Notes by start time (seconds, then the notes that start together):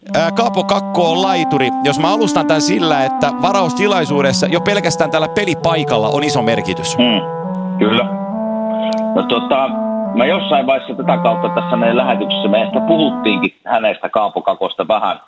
0.05 G3
1.08 C4
1.96 D4
2.76 C4
3.18 B3
4.06 F#3
4.51 E3
5.60 D3
6.53 E3
7.44 F#3
7.87 G3
8.32 A3
9.16 B3
9.62 A3
10.05 G3
10.96 F3
11.82 G3
12.71 A3
13.10 B3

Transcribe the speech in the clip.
Kaapo Kakko on laituri. Jos mä alustan tämän sillä, että varaustilaisuudessa jo pelkästään tällä pelipaikalla on iso merkitys. Mm, kyllä. No tota, mä jossain vaiheessa tätä kautta tässä meidän lähetyksessä, me ehkä puhuttiinkin hänestä Kaapo Kakosta vähän.